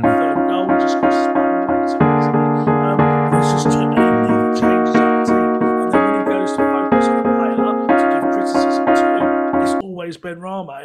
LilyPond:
\new Staff \with { instrumentName = "Grand piano" } { \time 6/8 \key des \major \tempo 4. = 61 <des' ees' f'>8 <des' ees' f'>8 <des' ees' f'>8 <des' ees' f'>8 <des' ees' f'>8 <des' ees' f'>8 | <d bes d' aes'>8 <d bes d' aes'>8 <d bes d' aes'>8 <d bes d' aes'>8 <d bes d' aes'>8 <d bes d' aes'>8 | <bes ees' ges'>8 <bes ees' ges'>8 <bes ees' ges'>8 <bes ees' ges'>8 <bes ees' ges'>8 <bes ees' ges'>8 | <des' ees' aes'>8 <des' ees' aes'>8 <des' ees' aes'>8 <bes c' aes'>8 <bes c' aes'>8 <bes c' aes'>8 |
<des' ees' f'>8 <des' ees' f'>8 <des' ees' f'>8 <des' ees' f'>8 <des' ees' f'>8 <des' ees' f'>8 | }